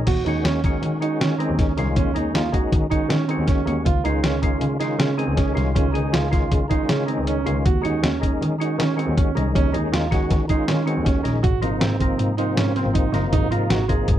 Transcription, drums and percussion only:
0.07 kick loud
0.07 closed hi-hat medium
0.07 crash medium
0.26 closed hi-hat medium
0.45 snare loud
0.45 closed hi-hat medium
0.64 kick medium
0.64 closed hi-hat medium
0.83 closed hi-hat medium
1.02 closed hi-hat medium
1.21 snare loud
1.21 closed hi-hat medium
1.40 closed hi-hat medium
1.59 kick loud
1.59 snare soft
1.59 closed hi-hat medium
1.78 snare soft
1.78 closed hi-hat medium
1.96 kick loud
1.96 closed hi-hat medium
2.16 closed hi-hat medium
2.35 snare loud
2.35 closed hi-hat medium
2.54 kick medium
2.54 closed hi-hat medium
2.72 kick loud
2.72 closed hi-hat medium
2.91 kick medium
2.91 closed hi-hat medium
3.10 snare medium
3.10 closed hi-hat medium
3.29 closed hi-hat medium
3.48 kick loud
3.48 snare soft
3.48 closed hi-hat medium
3.67 closed hi-hat medium
3.86 kick loud
3.86 closed hi-hat medium
4.05 closed hi-hat medium
4.24 snare loud
4.24 closed hi-hat medium
4.43 kick medium
4.43 closed hi-hat medium
4.61 closed hi-hat medium
4.81 snare soft
4.81 closed hi-hat medium
5.00 snare loud
5.00 closed hi-hat medium
5.19 closed hi-hat medium
5.37 kick loud
5.37 snare soft
5.37 closed hi-hat medium
5.57 snare soft
5.57 closed hi-hat medium
5.76 kick loud
5.76 closed hi-hat medium
5.95 closed hi-hat medium
6.14 snare loud
6.14 closed hi-hat medium
6.33 kick medium
6.33 snare soft
6.33 closed hi-hat medium
6.52 kick medium
6.52 closed hi-hat medium
6.71 kick medium
6.71 closed hi-hat medium
6.89 snare loud
6.89 closed hi-hat medium
7.08 closed hi-hat medium
7.27 closed hi-hat medium
7.47 closed hi-hat medium
7.66 kick loud
7.66 closed hi-hat medium
7.85 closed hi-hat medium
8.04 snare loud
8.04 closed hi-hat medium
8.23 kick medium
8.23 closed hi-hat medium
8.42 closed hi-hat medium
8.61 closed hi-hat medium
8.80 snare medium
8.80 closed hi-hat medium
8.99 closed hi-hat medium
9.18 kick loud
9.18 closed hi-hat medium
9.37 closed hi-hat medium
9.55 kick loud
9.55 closed hi-hat medium
9.74 closed hi-hat medium
9.94 snare loud
9.94 closed hi-hat medium
10.12 kick medium
10.12 snare soft
10.12 closed hi-hat medium
10.30 kick loud
10.30 snare soft
10.30 closed hi-hat medium
10.49 kick medium
10.49 closed hi-hat medium
10.68 snare medium
10.68 closed hi-hat medium
10.88 closed hi-hat medium
11.06 kick loud
11.06 snare soft
11.06 closed hi-hat medium
11.25 snare soft
11.25 closed hi-hat medium
11.44 kick loud
11.44 closed hi-hat medium
11.63 closed hi-hat medium
11.81 snare loud
11.81 closed hi-hat medium
12.00 kick medium
12.00 closed hi-hat medium
12.19 closed hi-hat medium
12.38 closed hi-hat medium
12.57 snare loud
12.57 closed hi-hat medium
12.76 snare soft
12.76 closed hi-hat medium
12.95 kick loud
12.95 closed hi-hat medium
13.14 snare soft
13.14 closed hi-hat medium
13.33 kick loud
13.33 closed hi-hat medium
13.52 closed hi-hat medium
13.70 snare loud
13.70 closed hi-hat medium
13.89 kick medium
13.89 closed hi-hat medium
14.08 kick loud
14.08 closed hi-hat medium

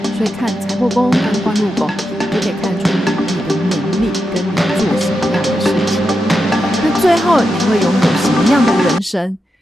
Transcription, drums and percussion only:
0.04 closed hi-hat medium
0.26 kick loud
0.26 closed hi-hat medium
0.48 closed hi-hat medium
0.69 closed hi-hat medium
0.91 kick medium
0.91 closed hi-hat soft
1.12 snare loud
1.12 closed hi-hat medium
1.24 cross-stick soft
1.34 closed hi-hat medium
1.56 closed hi-hat medium
1.77 kick loud
1.77 closed hi-hat medium
1.89 cross-stick soft
1.99 kick loud
1.99 closed hi-hat medium
2.20 cross-stick medium
2.20 closed hi-hat soft
2.32 snare soft
2.42 closed hi-hat medium
2.64 closed hi-hat soft
2.85 snare loud
2.85 closed hi-hat medium
3.07 cross-stick medium
3.07 closed hi-hat medium
3.28 closed hi-hat medium
3.40 kick medium
3.50 closed hi-hat medium
3.71 kick loud
3.71 closed hi-hat medium
3.93 closed hi-hat soft
4.15 closed hi-hat medium
4.36 kick medium
4.36 closed hi-hat soft
4.58 snare loud
4.58 clap medium
4.58 closed hi-hat medium
4.69 cross-stick medium
4.79 closed hi-hat medium
5.01 closed hi-hat medium
5.22 kick loud
5.22 closed hi-hat medium
5.34 cross-stick soft
5.44 kick loud
5.44 closed hi-hat medium
5.66 cross-stick medium
5.66 closed hi-hat medium
5.77 snare soft
5.87 closed hi-hat medium
6.09 closed hi-hat soft
6.31 snare loud
6.31 clap medium
6.31 closed hi-hat medium
6.52 cross-stick medium
6.52 closed hi-hat medium
6.74 closed hi-hat medium
6.85 kick medium
6.95 closed hi-hat medium
7.17 kick loud
7.17 closed hi-hat medium
7.39 closed hi-hat medium
7.60 closed hi-hat medium
7.82 kick medium
7.82 closed hi-hat medium
8.03 snare loud
8.03 clap medium
8.03 closed hi-hat medium
8.15 cross-stick medium
8.25 closed hi-hat medium
8.46 closed hi-hat medium
8.68 kick loud
8.68 closed hi-hat medium
8.79 cross-stick medium
8.89 kick loud
8.89 closed hi-hat medium

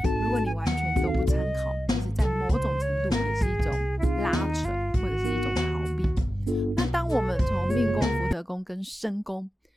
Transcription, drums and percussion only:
0.04 kick loud
0.04 closed hi-hat medium
0.35 shaker medium
0.65 snare loud
0.65 closed hi-hat medium
0.96 kick loud
0.96 closed hi-hat soft
0.96 shaker soft
1.14 kick medium
1.27 kick loud
1.27 closed hi-hat medium
1.58 closed hi-hat medium
1.58 shaker medium
1.88 snare loud
1.88 closed hi-hat medium
2.19 kick medium
2.19 snare soft
2.19 shaker medium
2.49 kick medium
2.49 closed hi-hat medium
2.80 shaker medium
3.10 snare loud
3.10 closed hi-hat medium
3.41 kick medium
3.41 shaker soft
3.59 kick medium
3.72 closed hi-hat medium
4.02 kick medium
4.02 shaker soft
4.32 snare loud
4.32 closed hi-hat medium
4.64 shaker soft
4.94 kick medium
4.94 closed hi-hat medium
5.25 shaker medium
5.55 snare loud
5.55 closed hi-hat medium
5.86 closed hi-hat soft
5.86 shaker soft
6.04 kick medium
6.16 kick loud
6.16 closed hi-hat medium
6.47 closed hi-hat soft
6.47 shaker medium
6.77 snare loud
6.77 closed hi-hat medium
7.09 snare soft
7.09 shaker soft
7.39 kick loud
7.39 closed hi-hat medium
7.70 shaker medium
8.01 snare loud
8.01 closed hi-hat medium

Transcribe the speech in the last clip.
如果你完全都不参考，其实在某种程度也是一种拉扯或者是一种逃避。那当我们从命宫、福德宫跟身宫。